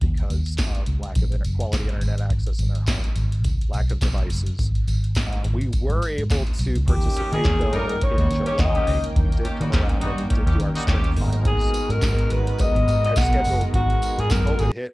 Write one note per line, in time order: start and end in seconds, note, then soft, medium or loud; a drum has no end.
0.01 0.21 D#2 loud
0.01 kick loud
0.01 closed hi-hat medium
0.17 closed hi-hat soft
0.30 0.61 D#2 medium
0.30 closed hi-hat medium
0.30 tambourine medium
0.46 closed hi-hat soft
0.58 kick loud
0.58 snare loud
0.58 clap medium
0.58 closed hi-hat medium
0.58 tambourine medium
0.75 closed hi-hat medium
0.86 1.07 C#2 medium
0.86 closed hi-hat medium
1.03 closed hi-hat medium
1.15 1.35 A#1 medium
1.15 kick loud
1.15 closed hi-hat medium
1.15 tambourine soft
1.32 closed hi-hat medium
1.44 1.64 F#1 medium
1.44 closed hi-hat medium
1.44 tambourine soft
1.60 closed hi-hat soft
1.73 1.92 G1 medium
1.73 kick loud
1.73 snare medium
1.73 clap medium
1.73 closed hi-hat medium
1.73 tambourine loud
1.89 closed hi-hat soft
2.01 2.41 G#1 loud
2.01 closed hi-hat medium
2.01 tambourine soft
2.18 closed hi-hat medium
2.30 kick loud
2.30 closed hi-hat medium
2.47 closed hi-hat soft
2.59 2.89 G#1 loud
2.59 closed hi-hat medium
2.59 tambourine medium
2.75 closed hi-hat soft
2.87 kick loud
2.87 snare loud
2.87 clap medium
2.87 closed hi-hat medium
2.87 tambourine medium
3.04 closed hi-hat medium
3.16 3.45 G#1 medium
3.16 closed hi-hat medium
3.16 tambourine soft
3.32 closed hi-hat medium
3.44 3.64 C#2 medium
3.44 kick loud
3.44 closed hi-hat medium
3.44 tambourine medium
3.61 closed hi-hat soft
3.73 3.93 B1 medium
3.73 closed hi-hat medium
3.73 tambourine soft
3.90 closed hi-hat soft
4.01 4.21 B1 medium
4.01 kick loud
4.01 snare loud
4.01 clap medium
4.01 closed hi-hat medium
4.01 tambourine loud
4.18 closed hi-hat soft
4.30 4.50 F#1 medium
4.30 closed hi-hat medium
4.30 tambourine medium
4.46 closed hi-hat medium
4.59 4.78 G#1 loud
4.59 kick loud
4.59 closed hi-hat medium
4.59 tambourine soft
4.75 closed hi-hat soft
4.88 5.18 G#1 medium
4.88 closed hi-hat medium
4.88 tambourine medium
5.04 closed hi-hat soft
5.15 kick loud
5.15 snare loud
5.15 clap medium
5.15 closed hi-hat medium
5.15 tambourine medium
5.33 closed hi-hat medium
5.44 5.64 G#1 medium
5.44 closed hi-hat medium
5.61 closed hi-hat soft
5.72 kick medium
5.72 closed hi-hat medium
5.72 tambourine medium
5.89 5.98 G#2 medium
5.89 closed hi-hat medium
6.02 closed hi-hat medium
6.02 tambourine soft
6.18 6.27 G#2 medium
6.18 closed hi-hat soft
6.30 6.41 D#2 medium
6.30 kick loud
6.30 snare loud
6.30 clap medium
6.30 closed hi-hat medium
6.30 tambourine loud
6.47 closed hi-hat soft
6.59 6.70 B1 medium
6.59 closed hi-hat medium
6.59 tambourine soft
6.75 6.84 C#2 medium
6.75 closed hi-hat medium
6.87 7.07 D#2 loud
6.87 11.12 D#3 medium
6.87 11.12 A#3 medium
6.87 11.12 C#4 medium
6.87 11.12 D#4 medium
6.87 7.30 G4 medium
6.87 11.13 A#4 medium
6.87 11.12 G5 medium
6.87 kick loud
6.87 closed hi-hat medium
6.87 crash medium
7.04 closed hi-hat medium
7.16 7.29 D#3 medium
7.16 7.29 C#4 medium
7.16 7.29 G4 loud
7.16 closed hi-hat medium
7.32 7.41 D#3 loud
7.32 7.42 G3 medium
7.32 7.42 D#4 medium
7.32 7.77 G#4 loud
7.32 7.42 A#4 medium
7.32 closed hi-hat soft
7.44 7.64 D#2 loud
7.44 7.57 D#3 medium
7.44 7.57 C#4 medium
7.44 7.58 G4 medium
7.44 kick loud
7.44 snare loud
7.44 clap loud
7.44 closed hi-hat medium
7.61 closed hi-hat medium
7.73 7.93 G2 loud
7.73 7.96 G3 loud
7.73 7.96 D#4 loud
7.73 7.96 A#4 loud
7.73 8.05 A#4 medium
7.73 closed hi-hat medium
7.89 closed hi-hat medium
8.01 8.14 G3 medium
8.01 8.14 D#4 medium
8.01 8.14 A#4 medium
8.01 8.47 C#5 loud
8.01 kick loud
8.01 closed hi-hat medium
8.18 8.26 D#2 loud
8.18 8.28 G3 medium
8.18 8.28 D#4 medium
8.18 8.28 F#4 medium
8.18 closed hi-hat medium
8.30 8.50 D#3 loud
8.30 closed hi-hat medium
8.46 8.56 D#3 medium
8.46 8.56 C#4 medium
8.46 8.56 G4 loud
8.46 8.62 C#5 loud
8.46 closed hi-hat medium
8.59 8.78 D#2 loud
8.59 9.04 D#5 loud
8.59 kick loud
8.59 snare loud
8.59 clap medium
8.59 closed hi-hat medium
8.75 8.98 D#3 medium
8.75 8.98 C#4 loud
8.75 8.98 G4 loud
8.75 closed hi-hat medium
8.87 9.07 C#2 medium
8.87 open hi-hat medium
9.04 closed hi-hat medium
9.16 9.36 D#2 loud
9.16 kick loud
9.16 closed hi-hat medium
9.32 closed hi-hat medium
9.44 9.57 D#3 medium
9.44 9.57 C#4 medium
9.44 9.57 G4 medium
9.44 closed hi-hat medium
9.61 9.69 D#3 loud
9.61 9.71 G3 medium
9.61 9.71 D#4 medium
9.61 9.71 F#4 medium
9.61 closed hi-hat soft
9.73 9.93 D#2 loud
9.73 9.86 D#3 medium
9.73 9.86 C#4 medium
9.73 9.86 G4 loud
9.73 kick loud
9.73 snare loud
9.73 clap loud
9.73 closed hi-hat medium
9.89 closed hi-hat medium
10.01 10.21 G2 loud
10.01 10.24 G3 loud
10.01 10.24 D#4 loud
10.01 10.24 F#4 loud
10.01 closed hi-hat medium
10.18 closed hi-hat medium
10.30 10.43 D#3 medium
10.30 10.43 C#4 medium
10.30 10.43 G4 loud
10.30 kick loud
10.30 closed hi-hat loud
10.46 10.55 D#2 medium
10.46 10.56 D#3 loud
10.46 10.56 C#4 loud
10.46 10.56 G4 loud
10.46 closed hi-hat medium
10.59 10.78 D#3 loud
10.59 closed hi-hat medium
10.75 10.85 G3 loud
10.75 10.85 D#4 loud
10.75 10.85 F#4 loud
10.75 closed hi-hat medium
10.87 11.17 D#2 loud
10.87 11.10 D#3 medium
10.87 11.10 C#4 loud
10.87 11.10 G4 loud
10.87 kick loud
10.87 snare loud
10.87 clap medium
10.87 closed hi-hat medium
11.04 closed hi-hat medium
11.15 11.55 G#1 loud
11.15 14.72 G#3 medium
11.15 14.72 B3 medium
11.15 14.72 D#4 medium
11.15 14.72 F#4 medium
11.15 14.72 A#4 medium
11.15 open hi-hat medium
11.33 closed hi-hat medium
11.45 11.93 G#4 loud
11.45 kick loud
11.45 closed hi-hat medium
11.61 closed hi-hat medium
11.74 closed hi-hat medium
11.74 tambourine medium
11.89 11.98 G#2 medium
11.89 12.33 A#4 loud
11.89 closed hi-hat soft
12.02 12.22 G#2 loud
12.02 kick loud
12.02 snare loud
12.02 clap loud
12.02 closed hi-hat medium
12.02 tambourine medium
12.18 closed hi-hat medium
12.30 12.50 G#1 medium
12.30 12.62 B4 medium
12.30 closed hi-hat medium
12.47 closed hi-hat medium
12.58 13.04 D#5 loud
12.58 kick loud
12.58 closed hi-hat loud
12.58 tambourine medium
12.75 12.84 G#1 loud
12.75 closed hi-hat medium
12.88 13.07 G#2 loud
12.88 closed hi-hat medium
12.88 tambourine medium
13.04 13.19 D#5 loud
13.04 closed hi-hat medium
13.16 13.36 B1 loud
13.16 13.61 F#5 loud
13.16 kick loud
13.16 snare loud
13.16 clap medium
13.16 closed hi-hat medium
13.16 tambourine loud
13.33 closed hi-hat medium
13.44 13.65 F#1 loud
13.44 open hi-hat medium
13.44 tambourine medium
13.61 closed hi-hat medium
13.74 13.93 G#1 loud
13.74 14.21 F#4 loud
13.74 kick loud
13.74 closed hi-hat loud
13.90 closed hi-hat medium
14.02 closed hi-hat medium
14.02 tambourine medium
14.18 14.27 G#2 loud
14.18 14.32 G#4 loud
14.18 closed hi-hat soft
14.30 14.50 F#2 loud
14.30 14.61 A#4 medium
14.30 kick loud
14.30 snare loud
14.30 clap loud
14.30 closed hi-hat loud
14.30 tambourine loud
14.47 closed hi-hat medium
14.59 14.72 G#1 medium
14.59 14.72 G#4 medium
14.59 closed hi-hat medium
14.59 tambourine soft